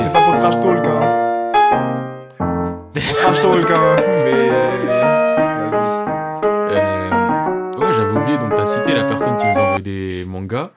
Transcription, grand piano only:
0.00 0.12 F4 medium
0.00 0.12 A4 medium
0.00 0.11 C5 medium
0.00 0.11 F5 medium
0.15 0.32 G#4 medium
0.15 0.32 G#5 loud
0.32 0.82 A#2 medium
0.32 0.82 D3 soft
0.32 1.68 A#3 medium
0.32 0.81 F4 medium
0.32 0.66 A#4 medium
0.32 0.65 D5 medium
0.32 0.81 F5 medium
0.67 1.00 D4 soft
0.67 1.00 A4 medium
0.67 1.00 A#4 soft
0.67 0.99 D5 medium
0.83 1.00 A#2 medium
0.83 1.00 D3 soft
0.83 1.00 A3 medium
0.96 0.99 E5 medium
1.01 1.50 F4 medium
1.01 1.50 A#4 medium
1.01 1.50 D5 medium
1.01 1.50 F5 medium
1.54 1.71 G#4 medium
1.54 1.71 G#5 loud
1.71 1.94 C3 soft
1.71 1.95 D#3 soft
1.71 1.95 A#3 medium
1.71 2.21 G4 medium
1.71 2.20 C5 medium
1.71 2.20 D#5 medium
1.71 2.20 G5 medium
2.40 2.64 F2 medium
2.40 2.64 D#3 medium
2.40 2.64 A3 medium
3.27 3.56 D3 medium
3.27 3.56 D4 medium
3.63 3.91 A3 medium
3.63 3.91 A4 medium
3.97 4.26 D4 medium
3.97 4.26 D5 medium
4.32 4.47 A#3 medium
4.32 4.47 A#4 medium
4.50 4.64 D#3 medium
4.50 4.64 D#4 medium
4.68 4.96 G3 medium
4.68 4.96 G4 medium
5.02 5.31 A#3 medium
5.02 5.31 A#4 medium
5.37 5.66 D#3 medium
5.37 5.66 D#4 medium
5.72 6.01 G#3 medium
5.72 6.01 G#4 medium
6.07 6.35 D#3 medium
6.07 6.35 D#4 medium
6.42 6.71 G#3 medium
6.42 6.71 G#4 medium
6.75 7.04 D#4 medium
6.75 7.04 D#5 medium
7.11 7.26 A#3 medium
7.11 7.26 A#4 medium
7.29 7.43 D#3 medium
7.29 7.43 D#4 medium
7.46 7.75 F#3 medium
7.46 7.75 F#4 medium
7.81 8.10 A3 medium
7.81 8.10 A4 medium
8.15 8.44 D3 medium
8.15 8.44 D4 medium
8.51 8.79 G#3 medium
8.51 8.79 G#4 medium
8.85 9.14 C#3 medium
8.85 9.14 C#4 medium
9.21 9.49 G#3 medium
9.21 9.49 G#4 medium
9.55 9.77 C#4 medium
9.55 9.77 C#5 medium

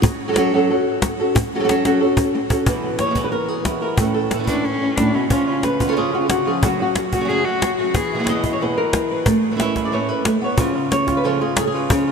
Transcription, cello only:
4.48 4.66 D4 medium
4.65 4.98 C#4 medium
4.96 5.16 D4 medium
5.14 5.30 C#4 medium
5.31 5.54 C#4 medium
7.13 7.30 F#4 medium
7.29 7.47 G#4 medium
7.45 7.77 F#4 medium
7.78 7.96 F#4 medium
7.95 8.20 G#4 medium

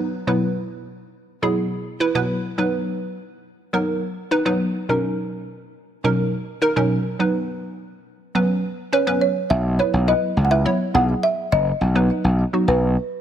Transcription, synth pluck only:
0.27 0.86 B2 medium
0.27 0.86 F#3 medium
0.27 0.86 B3 medium
0.27 0.86 E4 medium
0.27 0.86 B4 medium
1.42 1.72 B2 medium
1.42 1.72 F#3 medium
1.42 1.72 B3 medium
1.42 1.72 E4 medium
1.42 1.72 G#4 loud
2.00 2.08 E4 loud
2.00 2.08 B4 loud
2.15 2.37 B2 loud
2.15 2.37 F#3 medium
2.15 2.37 B3 medium
2.15 2.37 E4 medium
2.15 2.37 B4 loud
2.58 3.17 F#3 medium
2.58 3.17 B3 medium
2.58 3.17 D#4 medium
2.58 3.17 B4 medium
3.73 4.03 F#3 medium
3.73 4.03 B3 medium
3.73 4.03 D#4 medium
3.73 4.03 A#4 loud
4.31 4.38 D#4 loud
4.31 4.39 B4 loud
4.45 4.67 F#3 loud
4.45 4.68 B3 medium
4.45 4.68 D#4 medium
4.45 4.68 B4 loud
4.89 5.47 B2 medium
4.89 5.48 F#3 medium
4.89 5.48 C#4 medium
4.89 5.48 D#4 medium
4.89 5.48 A#4 medium
6.04 6.33 B2 medium
6.04 6.34 F#3 medium
6.04 6.34 C#4 medium
6.04 6.34 D#4 medium
6.04 6.34 A#4 loud
6.62 6.69 D#4 loud
6.62 6.69 A#4 loud
6.76 6.98 B2 loud
6.76 6.98 F#3 medium
6.76 6.98 C#4 medium
6.76 6.98 D#4 medium
6.76 6.98 A#4 loud
7.19 7.78 F#3 medium
7.19 7.78 B3 medium
7.19 7.78 D#4 medium
7.19 7.78 B4 medium
8.35 8.64 F#3 medium
8.35 8.64 B3 medium
8.35 8.64 C#4 medium
8.35 8.64 B4 loud
8.92 9.00 C#4 loud
8.92 9.00 B4 loud
9.07 9.29 F#3 medium
9.07 9.29 B3 medium
9.07 9.29 C#4 medium
9.07 9.29 B4 loud
9.79 9.94 F#3 medium
9.79 9.94 B3 medium
9.79 9.94 E4 medium
9.79 9.94 B4 medium
10.08 10.30 F#3 medium
10.08 10.30 B3 medium
10.08 10.30 E4 medium
10.08 10.30 B4 medium
10.51 10.58 E4 medium
10.51 10.59 B4 medium
10.65 10.80 F#3 medium
10.65 10.80 B3 medium
10.65 10.80 E4 medium
10.65 10.80 C#5 loud
10.94 11.46 F#3 medium
10.94 11.46 B3 medium
10.94 11.46 E4 medium
10.94 11.46 G#4 medium
11.95 12.25 F#3 medium
11.95 12.25 B3 medium
11.95 12.25 D#4 medium
11.95 12.25 B4 medium
12.53 12.90 F#3 medium
12.53 12.90 B3 medium
12.53 12.90 D#4 medium
12.53 12.90 F#4 medium

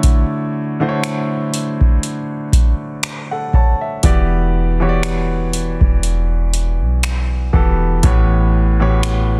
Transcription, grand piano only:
0.00 0.57 D3 medium
0.00 0.58 A3 medium
0.00 0.58 E4 medium
0.00 0.58 F#4 medium
0.00 0.58 C#5 medium
0.80 2.45 D3 medium
0.80 2.45 A3 medium
0.80 2.45 E4 medium
0.80 2.46 F#4 medium
0.80 0.87 C5 medium
0.89 2.49 C#5 medium
3.31 3.53 A4 medium
3.31 3.53 F#5 medium
3.54 3.80 C#5 medium
3.54 3.79 A5 medium
3.81 4.28 E5 medium
4.03 4.66 E3 medium
4.03 4.67 B3 medium
4.03 4.67 F#4 medium
4.03 4.67 G4 medium
4.03 4.67 D5 medium
4.80 6.45 E3 medium
4.80 6.45 B3 medium
4.80 6.45 F#4 medium
4.80 6.46 G4 medium
4.80 4.87 C#5 medium
4.89 6.49 D5 medium
7.53 7.95 E3 medium
7.53 7.96 B3 medium
7.53 7.96 F#4 medium
7.53 7.96 G4 medium
7.53 7.96 A4 medium
8.03 8.66 A2 medium
8.03 8.67 E3 medium
8.03 8.67 B3 medium
8.03 8.67 F#4 medium
8.03 8.67 G4 medium
8.03 8.68 C#5 medium
8.80 9.40 A2 medium
8.80 9.40 E3 medium
8.80 9.40 B3 medium
8.80 9.40 F#4 medium
8.80 9.40 G4 medium
8.80 9.40 C#5 medium

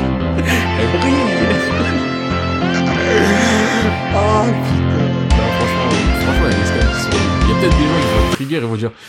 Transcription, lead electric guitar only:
0.51 0.65 G4 medium
0.66 1.07 A4 medium
1.10 1.27 C5 medium
1.27 1.71 D5 medium
1.71 2.63 E5 medium
2.61 4.37 G4 medium
5.31 5.48 A4 medium
5.48 5.94 C5 medium
5.94 6.10 E5 medium
6.10 6.24 F5 medium
6.26 6.85 G5 medium
6.85 7.14 F5 medium
7.15 7.44 D5 medium
7.46 8.35 C5 medium

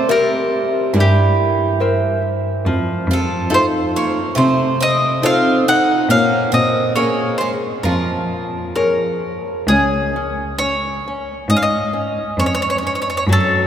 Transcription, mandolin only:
0.11 0.92 A#4 medium
1.00 2.21 G4 medium
3.13 3.54 A4 medium
3.54 3.65 C5 medium
3.96 4.37 C#5 medium
4.38 4.77 C5 medium
4.82 5.26 D#5 medium
5.26 5.68 F5 medium
5.69 6.10 F#5 medium
6.11 6.50 F5 medium
6.54 6.95 D#5 medium
6.96 7.36 C#5 medium
7.38 7.50 C5 medium
7.83 8.74 A#4 medium
8.76 9.64 A#4 medium
9.68 10.55 G#4 medium
10.58 11.49 C#5 medium
11.50 11.56 D#5 medium
11.57 11.63 F5 medium
11.62 12.39 D#5 medium
12.40 12.45 C#5 medium
12.46 12.53 C#5 medium
12.55 12.61 C#5 medium
12.62 12.68 C#5 medium
12.70 12.76 C#5 medium
12.78 12.84 C#5 soft
12.87 12.92 C#5 medium
12.95 13.00 C#5 soft
13.02 13.07 C#5 medium
13.10 13.15 C#5 medium
13.17 13.23 C#5 medium
13.33 13.67 A4 medium

